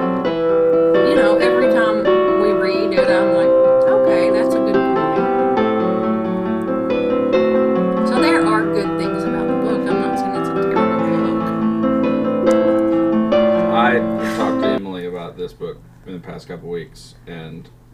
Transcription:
nylon-string guitar
Already playing: B2 G3 C4 E4 A4
0.01 F#3
0.25 E3 E4 B4
0.49 G3
0.73 E4
0.94 G3 F#4 D5
1.16 E4 C5
1.40 G3 F#4 D5
1.62 A3 E4 C5
1.86 E4
2.05 G3 F#4 D5
2.27 E4
2.51 G3
2.74 E4
2.97 C3 C5
3.03 B4
3.08 E4 C5
3.18 G3
3.42 C4
3.64 G3
3.87 C4
4.06 E4
4.29 F#4
4.52 E4
4.74 C4 G4
4.96 C4 E4 A4
5.16 G3 B3 G4
5.39 C4
5.57 A2 C4 A4
5.80 F#3
6.03 A3
6.24 F#3
6.45 A3
6.67 C4
6.90 D4 B4
7.10 C4
7.33 A3 F#4 C5
7.55 C4
7.75 F#3
7.97 A3
8.17 G2 E4 B4
8.41 E3
8.62 G3
8.84 E3
9.04 G3
9.26 B3
9.48 C4
9.69 B3
9.90 G3 B3 G4
10.13 B3
10.35 E3
10.56 G3
10.76 A2 C4 A4
10.99 E3
11.19 A3
11.40 E3
11.61 A3
11.83 C4
12.03 D4 B4
12.24 C4
12.47 A3 E4 C5
12.67 C4
12.92 E3
13.12 A3
13.32 A2 F4 D5
13.55 F3
13.75 A3
13.97 F3
14.18 A3
14.40 C4
14.62 D4 G4 E5

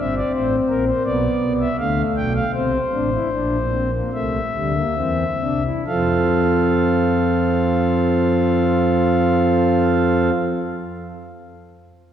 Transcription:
pipe organ
0.00 G1 G2 C4 E5
0.16 D5
0.33 A1 A2 C5
0.69 A#1 A#2 A#4
0.87 C5
1.05 B1 B2 B3 D5
1.42 C2 C3
1.60 E5
1.78 D2 D3 A3 F5
2.17 B1 B2 G5
2.35 F5
2.54 C2 C3 C4 C5
2.92 A1 A2 D4
3.12 E4
3.31 A#1 A#2 D4
3.72 C4
3.92 A#3
4.13 C2 C3 A3 E5
4.54 D2 D3 G3
4.75 A#3
4.96 E2 E3 C4
5.41 C2 C3 D4
5.64 E4
5.87 F2 F3 C4 F4 A4 F5

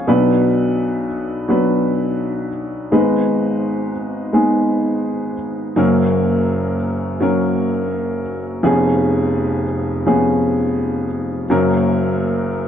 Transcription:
upright piano
Already playing: F3 B3 C#4 G#4 C#5 F5 G#5
0.07 B1 B2 F#3 B3 D4 B4
1.49 F#3 B3 D4 B4
2.92 G#1 G#2 G#3 B3 D#4 B4
4.33 G#3 B3 D#4 G#4
5.76 F#1 F#2 F#3 A#3 C#4 A#4
7.21 F#3 A#3 C#4 A#4
8.63 F1 F2 F3 B3 C#4 G#4
10.06 F3 B3 C#4 G#4
11.50 F#1 F#2 F#3 A#3 C#4 A#4

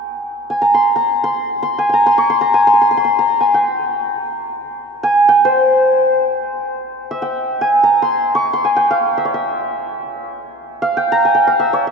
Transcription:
santur
Already playing: G5 A#5
0.50 G#5
0.62 A#5
0.74 C6
0.96 A#5
1.24 C6
1.63 C6
1.78 G#5
1.89 G#5
1.94 A#5
2.06 C6
2.18 C#6
2.30 C6
2.41 A#5
2.54 G#5
2.67 C6
2.73 C6
2.81 C6
2.91 C6
2.97 C6
3.05 C6
3.19 A#5
3.41 G#5
3.54 G5
5.03 G#5
5.29 G5
5.45 C5
7.11 E5
7.22 G5
7.61 G#5
7.83 A#5
8.02 C6
8.35 C#6
8.53 C6
8.65 G#5
8.76 G5
8.91 F5
9.18 E5
9.25 C#5
9.34 E5
10.82 F5
10.97 G5
11.12 A#5
11.25 G#5
11.35 G5
11.47 F5
11.60 E5
11.73 C#5
11.87 E5

